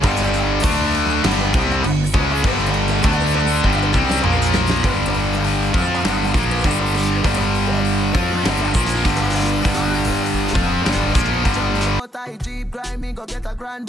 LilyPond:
<<
  \new Staff \with { instrumentName = "Distorted electric guitar" } { \clef bass \time 4/4 \key g \minor \tempo 4 = 100 <g, d g>4 <d a d'>4 <g, d g>8 <c g c'>8 <g, d>8 <cis aes cis'>8 | <g, d g>4 <d a d'>4 <g, d g>8 <c g c'>8 <bes, f bes>4 | <g, d g>4. <f c' f'>8 <g, d g>8 <bes, f bes>8 <g, d g>4 | <g, d g>4. <f c' f'>8 <g, d g>8 <bes, f bes>8 <g, d g>4 |
<g, d g>4. <f c' f'>8 <g, d g>8 <bes, f bes>8 <g, d g>4 | }
  \new Staff \with { instrumentName = "Overdriven electric guitar" } { \clef bass \time 4/4 \key g \minor <g, d g>4 <d a d'>4 <g, d g>8 <c g c'>8 <g, d>8 <cis aes cis'>8 | <g, d g>4 <d a d'>4 <g, d g>8 <c g c'>8 <bes, f bes>4 | <g, d g>4. <f c' f'>8 <g, d g>8 <bes, f bes>8 <g, d g>4 | <g, d g>4. <f c' f'>8 <g, d g>8 <bes, f bes>8 <g, d g>4 |
<g, d g>4. <f c' f'>8 <g, d g>8 <bes, f bes>8 <g, d g>4 | }
  \new Staff \with { instrumentName = "Fingered electric bass" } { \clef bass \time 4/4 \key g \minor g,,4 d,4 g,,8 c,8 g,,8 cis,8 | g,,4 d,4 g,,8 c,8 bes,,4 | g,,4. f,8 g,,8 bes,,8 g,,4 | g,,4. f,8 g,,8 bes,,8 g,,4 |
g,,4. f,8 g,,8 bes,,8 g,,4 | }
  \new DrumStaff \with { instrumentName = "Drums" } \drummode { \time 4/4 <cymc bd>16 sn16 cymc8 <cymc bd>8 cymc8 <cymc sn>8 <cymc bd>8 cymc8 <cymc bd>8 | <cymc bd>16 sn16 cymc8 <cymc bd>8 cymc8 bd8 bd16 sn16 toml8 sn16 sn16 | <hho bd>8 hho8 hho8 <hho bd>8 <hho sn>8 <hho bd>8 <hho bd>8 hho8 | <hho bd>8 hho8 hho8 <hho bd>8 <hho sn>8 <hho bd>8 <hho bd>8 hho8 |
<hho bd>8 hho8 hho8 <hho bd>8 <hho sn>8 <hho bd>8 <hho bd>8 hho8 | }
>>